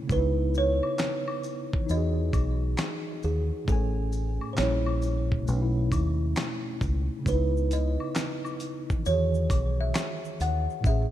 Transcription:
Already playing: B2 A3 C#4 E4
0.02 C#3
0.07 C#2 B3, kick, maracas
0.12 D#4 B4
0.18 E4
0.54 C#5, maracas
0.83 high woodblock
0.99 snare, clap, maracas
1.28 high woodblock
1.44 maracas
1.73 kick
1.81 E3
1.87 E2 D#4, maracas
1.91 F#4 D#5
1.97 G#4
2.33 B1, kick, high woodblock, maracas
2.78 snare, clap, maracas
3.23 D#2 G#4, maracas
3.65 A1 A2 A3, kick, maracas
3.69 C#4 A4 G#5
4.12 maracas
4.41 high woodblock
4.53 A#2 G3 C5
4.57 A#1 C#4 C#5, snare, clap, maracas
4.62 E4
4.86 high woodblock
5.02 maracas
5.32 kick
5.40 B2
5.45 B1 A3, maracas
5.51 C#4
5.56 D#4
5.62 E4
5.92 D#2, kick, high woodblock, maracas
6.36 snare, clap, maracas
6.81 C#2, kick, maracas
7.19 C#3
7.24 C#2 B3, kick, shaker, maracas
7.28 D#4 B4
7.34 E4
7.57 shaker
7.71 D#5, closed hi-hat, shaker, maracas
8.00 high woodblock
8.15 snare, clap, maracas, shaker
8.45 high woodblock, shaker
8.60 closed hi-hat, maracas, shaker
8.90 kick, shaker
8.98 E3
9.03 E2 D#3 C#5, shaker, maracas
9.08 F#4
9.13 G#4
9.34 shaker
9.50 B1, kick, closed hi-hat, high woodblock, maracas, shaker
9.81 E5
9.94 snare, clap, maracas, shaker
10.25 shaker
10.40 D#2 F#5, closed hi-hat, maracas, shaker
10.70 shaker
10.81 A2 A3, kick
10.85 A1 C#4 G#4 E5, maracas, shaker

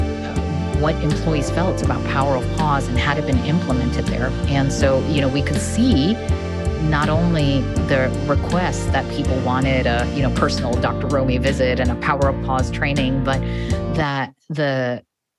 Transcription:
Already playing: F1 A3 D4 F4 G4 A4 C5 D5 G5 D6
0.00 A3 D4 G4
0.36 F2 F3 A3 D4 G4, kick, ride
0.72 C2 A3 D4 G4, kick, ride
1.09 A1 F3 A3 D4 G4, snare, ride
1.31 E4 C5
1.46 G1 A3 D4 F4 G4 D5, ride
1.68 E4 C5
1.81 G1 G2 A#3 D4 F4 A#4 G5, kick, ride
1.85 F3 A#3 D4 G4 D5
2.21 F3 A#3 D4, ride
2.42 G1
2.58 G2 F3 A#3 D4, snare, ride
2.95 F3 A#3 D4, kick, ride
3.33 G2 F3 A#3 D4, kick, ride
3.69 D2 F3 A#3 D4, ride
4.06 A#1 G2 F3 A#3 D4, snare, ride
4.43 A1 F3 A#3 D4, kick, ride
4.78 F1 F3 A3 D4 F4 G4 A4, kick, ride
4.82 D4 G4 C5
5.17 A3 D4 G4, ride
5.38 F1
5.54 F3 A3 D4 G4, snare, ride
5.91 A3 D4 G4, kick, ride
6.29 F2 F3 A3 D4 G4, kick, ride
6.65 C2 D4 G4, kick, ride
6.70 A3
7.02 A1 F3 A3 D4 G4, snare, ride
7.39 G1 A3 D4 G4, ride
7.75 G1 G2 F3 A#3 D4 F4 G4 A#4 F5, kick, ride
7.80 D5
8.14 F3 A#3 D4, ride
8.35 G1, kick
8.50 G2 F3 A#3, snare, ride
8.54 D4
8.88 A#3 D4, kick, ride
8.92 F3
9.25 G2 F3 A#3 D4, kick, ride
9.62 D2 A#3 D4, ride
9.67 F3
9.99 G2 F3 A#3 D4, ride
10.19 A#1
10.36 F1 A#3 D4 F4 G4 D5, snare, open hi-hat, ride
10.40 F3
10.57 snare
10.72 G1 G2 F3 A#3 F4 G4, kick, closed hi-hat
10.76 D4 D5
11.10 F3 A#3 D4, closed hi-hat
11.30 D2
11.47 G2 F3 A#3 D4, snare, closed hi-hat
11.85 F3 A#3 D4, kick, closed hi-hat
12.21 A#1 G2 F3 A#3 D4, kick, closed hi-hat
12.59 A1 F3 A#3 D4, kick, closed hi-hat
12.95 G1 G2 F3 A#3 D4, snare, closed hi-hat
13.32 A#1 F3 A#3 D4, closed hi-hat
13.68 G1 G2 F3 A#3 F4 G4, kick, closed hi-hat
13.73 D4 D5

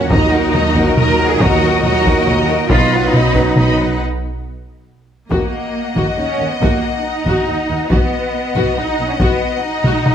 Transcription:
Already playing: A#3 C#4 F#4 C#5 F#5
0.09 D#2 A#2 F#3 A#3 D#4 A#4 D#5 A#5, taiko
0.32 A#3 A#4 F#5
0.53 D#2 F#3 D#5 A#5, taiko mid
0.75 A#3 A#4 F#5, taiko
0.97 D#2 F#3 A#4 D#5 A#5, taiko mid
1.19 A#3 A#4 F#5
1.31 G#4
1.41 D#2 F#3 F#4 D#5 A#5, taiko
1.62 A#3 A#4 F#5
1.84 D#2 F#3 F#4 D#5 A#5, taiko mid
2.05 A#3 A#4 F#5, taiko
2.27 D#2 F#3 D#5 A#5, taiko mid
2.50 A#3 A#4 F#5
2.70 B1 F#2 F#3 B3 D#4 F4 B4 D#5 B5, taiko
2.94 B3 B4 F#5
3.14 B1 D#4 D#5 B5, taiko mid
3.35 B3 B4 F#5, taiko
3.56 B1 D#4 D#5 B5, taiko mid
3.78 B3 B4 F#5
5.29 D#2 A#3 F#4 A#4 D#5 F#5, taiko
5.95 D#2 F#4, taiko
6.17 D#2 C#4 D#4
6.39 D#2 A#3
6.51 B3
6.61 D#2 A#3 F#4 A#4, taiko
7.04 D#4
7.26 D#2 F#4, taiko
7.47 D#2 D#4
7.69 D#2 A#3
7.89 B1 B3 F#4 D#5 F#5, taiko
8.55 B1 F#4, taiko
8.77 B1 D#4
8.99 B1 B3
9.09 C#4
9.20 B1 B3 F#4 D#5, taiko
9.64 D#4
9.84 B1 F#4, taiko mid
10.06 B1 D#4, taiko mid

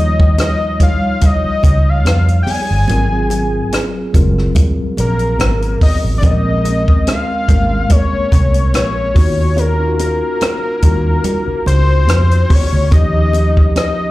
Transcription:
Already playing: D#2 F3 G3 D#4 F4 C#5 D#5
0.20 kick
0.38 D#5, cross-stick, closed hi-hat, high conga
0.78 G3 D#4 F4 C#5, kick, closed hi-hat, low conga
0.83 F5
1.21 D#5, kick, closed hi-hat, muted conga, low conga
1.44 muted fingered electric bass stroke
1.63 C#2, kick, closed hi-hat, muted conga
1.89 F5
2.05 F2, cross-stick, closed hi-hat, high conga
2.28 closed hi-hat
2.43 G5
2.47 G#5, open hi-hat, high conga
2.71 G1
2.88 G#1 F#3 C4 F4 A#4, closed hi-hat, muted conga
3.10 F#3 C4 F4 G#4
3.30 closed hi-hat, muted conga
3.72 cross-stick, closed hi-hat, high conga
4.13 F#1 F#3 C4 F4 A#4, kick, closed hi-hat, low conga
4.38 cross-stick
4.55 kick, closed hi-hat, muted conga, low conga
4.79 muted fingered electric bass stroke
4.97 A#1 A#4, closed hi-hat, muted conga
5.19 closed hi-hat
5.39 G#1, cross-stick, closed hi-hat, high conga
5.62 closed hi-hat
5.81 D#5, kick, open hi-hat, high conga
6.04 A1
6.18 G#3 D5
6.22 A#1 C4 C#4 A#4 D#5, kick, closed hi-hat, muted conga
6.44 G#3 C4 C#4 A#4
6.65 closed hi-hat, muted conga
6.88 kick
7.07 F5, cross-stick, closed hi-hat, high conga
7.47 G#1 G#3 A#3 C#4 A#4, kick, closed hi-hat, low conga
7.90 C#5, kick, closed hi-hat, muted conga, low conga
8.13 muted fingered electric bass stroke
8.32 C2, kick, closed hi-hat, muted conga
8.54 closed hi-hat
8.74 A#1 C#5, cross-stick, closed hi-hat, high conga
9.14 D#2 C#4 D#4 F4 F#4, kick, open hi-hat, high conga
9.57 A#4, closed hi-hat, muted conga
9.78 C#4 D#4 F4
9.88 F#4
9.99 A#4, closed hi-hat, muted conga
10.41 cross-stick, closed hi-hat, high conga
10.81 D#2 C#4 D#4 F4 F#4, kick, closed hi-hat, low conga
11.24 closed hi-hat, muted conga, low conga
11.48 muted fingered electric bass stroke
11.66 C#2 C5, closed hi-hat, muted conga
12.08 F2, cross-stick, closed hi-hat, high conga
12.31 closed hi-hat
12.50 C#5, kick, open hi-hat, high conga
12.73 D2
12.91 D#2 F3 C#4 D#4 G4 D#5, kick, closed hi-hat, muted conga
13.14 F3 C#4 D#4 G4
13.33 closed hi-hat, muted conga
13.57 kick
13.76 D#5, cross-stick, closed hi-hat, high conga

